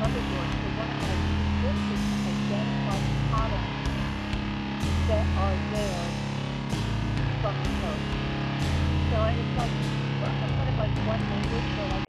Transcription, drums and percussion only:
0.05 kick, open hi-hat
0.52 kick
1.00 snare, open hi-hat
1.75 snare
1.96 open hi-hat
2.91 snare, open hi-hat
3.38 kick
3.85 kick, open hi-hat
4.33 kick
4.80 snare, open hi-hat
5.75 open hi-hat
6.70 snare, open hi-hat
7.17 kick
7.65 kick, open hi-hat
8.12 kick
8.60 snare, open hi-hat
9.58 snare
9.81 snare
10.26 high tom
10.49 mid tom
10.96 floor tom
11.20 floor tom
11.43 kick, crash
11.91 kick

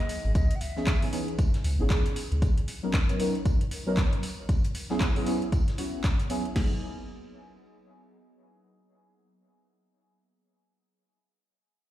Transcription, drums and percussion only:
0.09 open hi-hat, tambourine
0.35 kick, closed hi-hat, tambourine
0.51 closed hi-hat
0.61 open hi-hat, tambourine
0.77 snare
0.87 kick, snare, clap, closed hi-hat, tambourine
1.02 open hi-hat
1.13 open hi-hat, tambourine
1.28 closed hi-hat
1.39 kick, closed hi-hat, tambourine
1.54 snare, closed hi-hat
1.64 open hi-hat, tambourine
1.90 kick, snare, clap, closed hi-hat, tambourine
2.06 closed hi-hat
2.16 open hi-hat, tambourine
2.32 closed hi-hat
2.42 kick, closed hi-hat, tambourine
2.58 closed hi-hat
2.68 open hi-hat, tambourine
2.93 kick, snare, clap, closed hi-hat, tambourine
3.09 closed hi-hat
3.20 open hi-hat, tambourine
3.35 closed hi-hat
3.45 kick, closed hi-hat, tambourine
3.61 closed hi-hat
3.71 open hi-hat, tambourine
3.97 kick, snare, clap, closed hi-hat, tambourine
4.13 closed hi-hat
4.23 open hi-hat, tambourine
4.49 kick, closed hi-hat, tambourine
4.64 closed hi-hat
4.75 open hi-hat, tambourine
4.90 snare
5.00 kick, snare, clap, closed hi-hat, tambourine
5.16 open hi-hat
5.26 open hi-hat, tambourine
5.42 closed hi-hat
5.52 kick, closed hi-hat, tambourine
5.68 snare, closed hi-hat
5.78 open hi-hat, tambourine
6.04 kick, snare, clap, closed hi-hat, tambourine
6.20 closed hi-hat
6.30 open hi-hat, tambourine
6.45 closed hi-hat
6.56 kick, snare, crash

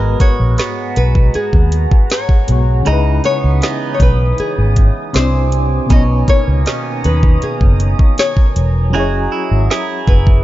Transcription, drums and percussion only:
0.20 kick, closed hi-hat
0.58 snare, closed hi-hat
0.96 closed hi-hat
1.15 kick
1.34 closed hi-hat
1.53 kick
1.72 closed hi-hat
1.91 kick
2.10 snare, closed hi-hat
2.29 kick
2.48 closed hi-hat
2.86 closed hi-hat
3.24 closed hi-hat
3.62 snare, closed hi-hat
4.00 kick, closed hi-hat
4.38 closed hi-hat
4.76 kick, closed hi-hat
5.14 snare, closed hi-hat
5.52 closed hi-hat
5.90 kick, closed hi-hat
6.28 kick, closed hi-hat
6.66 snare, closed hi-hat
7.04 closed hi-hat
7.23 kick
7.42 closed hi-hat
7.61 kick
7.80 closed hi-hat
7.99 kick
8.18 snare, closed hi-hat
8.37 kick
8.56 closed hi-hat
9.71 snare
10.08 kick
10.27 kick

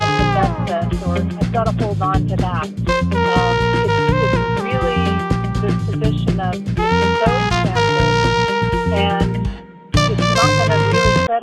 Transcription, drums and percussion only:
0.19 kick, closed hi-hat
0.32 closed hi-hat
0.43 kick, snare, closed hi-hat
0.67 closed hi-hat
0.82 closed hi-hat
0.92 kick, open hi-hat
1.17 closed hi-hat
1.31 closed hi-hat
1.41 kick, snare, closed hi-hat
1.55 closed hi-hat
1.66 kick, snare, closed hi-hat
1.80 snare, closed hi-hat
1.91 open hi-hat
2.04 closed hi-hat
2.14 kick, closed hi-hat
2.28 closed hi-hat
2.39 kick, snare, closed hi-hat
2.53 snare
2.63 closed hi-hat
2.77 closed hi-hat
2.87 kick, snare, open hi-hat
3.01 closed hi-hat
3.12 closed hi-hat
3.26 closed hi-hat
3.36 kick, snare, closed hi-hat
3.50 snare, closed hi-hat
3.60 kick, closed hi-hat
3.73 snare, closed hi-hat
3.84 open hi-hat
3.98 snare
4.09 kick, closed hi-hat
4.23 closed hi-hat
4.33 kick, snare, closed hi-hat
4.57 snare, closed hi-hat
4.71 snare, closed hi-hat
4.81 kick, open hi-hat
5.05 snare, closed hi-hat
5.19 closed hi-hat
5.30 kick, snare, closed hi-hat
5.44 closed hi-hat
5.55 kick, snare, closed hi-hat
5.68 snare, closed hi-hat
5.79 open hi-hat
5.92 closed hi-hat
6.04 kick, closed hi-hat
6.18 closed hi-hat
6.28 kick, snare, closed hi-hat
6.42 snare
6.53 closed hi-hat
6.66 snare, closed hi-hat
6.77 kick, open hi-hat
6.91 closed hi-hat
7.02 snare, closed hi-hat
7.15 closed hi-hat
7.26 kick, snare, closed hi-hat
7.40 snare, closed hi-hat
7.50 kick, closed hi-hat
7.64 snare, closed hi-hat
7.75 open hi-hat
7.99 kick, closed hi-hat
8.13 closed hi-hat
8.24 kick, snare, closed hi-hat
8.38 snare
8.48 closed hi-hat
8.62 snare, closed hi-hat
8.72 kick, open hi-hat
8.96 snare, closed hi-hat
9.10 closed hi-hat
9.20 kick, snare, closed hi-hat
9.34 closed hi-hat
9.45 kick, crash
9.94 kick, crash
10.18 snare, ride bell
10.32 snare
10.42 ride bell
10.57 snare
10.67 ride bell
10.80 snare, ride bell
10.91 ride bell
11.05 kick
11.15 snare, ride bell

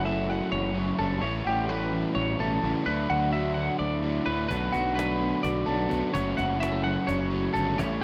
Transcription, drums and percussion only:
4.51 cajon bass
4.74 cajon bass
4.99 cajon slap
5.22 cajon slap
5.44 cajon bass
5.69 cajon slap
5.91 cajon bass
6.15 cajon bass
6.38 cajon bass, cajon slap
6.63 cajon slap
6.85 cajon slap
7.09 cajon bass, cajon slap
7.32 cajon slap
7.55 cajon bass, cajon slap
7.79 cajon bass

